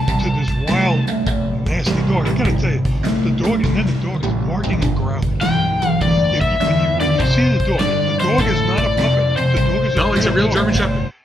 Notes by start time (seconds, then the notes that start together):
Already playing: A5
0.08 C2 C3 G3, kick, closed hi-hat
0.48 muted fingered electric bass stroke, kick, closed hi-hat
0.67 C2 C3 A3, snare, closed hi-hat
1.07 C3 A3, closed hi-hat
1.27 A#1 C3 A3, kick, closed hi-hat
1.66 kick, closed hi-hat
1.86 A1 C3 G3, snare, closed hi-hat
2.25 C3 G3, closed hi-hat
2.45 G1 C3 G3, kick, closed hi-hat
2.85 kick, closed hi-hat
3.04 A#1 C3 A3, snare, closed hi-hat
3.44 C3 A3, closed hi-hat
3.64 C2 C3 A3, kick, snare
3.86 snare
4.14 high tom
4.23 A1 C3 G3, mid tom
4.64 C3 G3, floor tom
4.73 floor tom
4.82 G1 G2 D3, kick, closed hi-hat
5.22 kick, closed hi-hat
5.41 B1 G2 E3 G5, snare, closed hi-hat
5.82 G2 E3, closed hi-hat
5.89 F5
6.01 D2 G2 E3 D5, kick, closed hi-hat
6.41 E5, kick, closed hi-hat
6.60 E2 G2 D3, snare, closed hi-hat
7.00 G2 D3 D5, snare, closed hi-hat
7.18 F2 C3 C5, kick, closed hi-hat
7.60 muted fingered electric bass stroke, kick, closed hi-hat
7.79 F2 G2 D3 D5, snare, closed hi-hat
8.19 F2 D3 C5, closed hi-hat
8.38 F2 A2 D3 A4, kick, closed hi-hat
8.77 D5, kick, closed hi-hat
8.97 F2 C3, snare, closed hi-hat
9.36 F2 C3 C5, closed hi-hat
9.57 C2 C3 G3, kick, closed hi-hat
9.96 kick, closed hi-hat
10.16 A1 C3 A3, snare, closed hi-hat
10.56 C3 A3, closed hi-hat
10.67 snare
10.75 G1 C3 A3, kick, closed hi-hat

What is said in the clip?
to this wild, nasty dog. I got to tell you, the dog, and then the dog is barking and growling. If you when you when you see the dog, it, the dog is not a puppet. The dog is a No, real it's a real dog. German Shepherd.